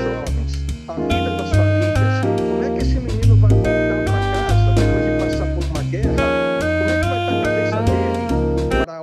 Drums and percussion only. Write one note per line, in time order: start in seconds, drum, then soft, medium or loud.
0.26 hi-hat pedal soft
0.26 ride medium
0.53 ride soft
0.69 ride medium
1.11 ride soft
1.38 ride soft
1.53 hi-hat pedal medium
1.53 ride medium
1.81 snare soft
1.95 hi-hat pedal medium
1.95 ride medium
2.22 ride soft
2.38 ride medium
2.80 ride medium
3.08 snare soft
3.23 hi-hat pedal medium
3.23 ride medium
3.50 ride soft
3.64 ride medium
4.07 hi-hat pedal medium
4.07 ride medium
4.21 snare soft
4.34 snare soft
4.34 ride soft
4.49 snare soft
4.49 hi-hat pedal medium
4.49 ride medium
4.76 snare medium
4.76 ride medium
5.18 snare soft
5.33 ride medium
5.60 snare soft
5.75 snare soft
5.75 hi-hat pedal medium
5.75 ride medium
6.03 kick medium
6.03 ride soft
6.18 ride medium
6.60 hi-hat pedal medium
6.60 ride medium
6.88 snare soft
6.88 ride soft
7.03 hi-hat pedal medium
7.03 ride medium
7.44 ride medium
7.87 hi-hat pedal medium
7.87 ride medium
8.14 ride soft
8.29 ride medium
8.57 snare soft
8.71 ride medium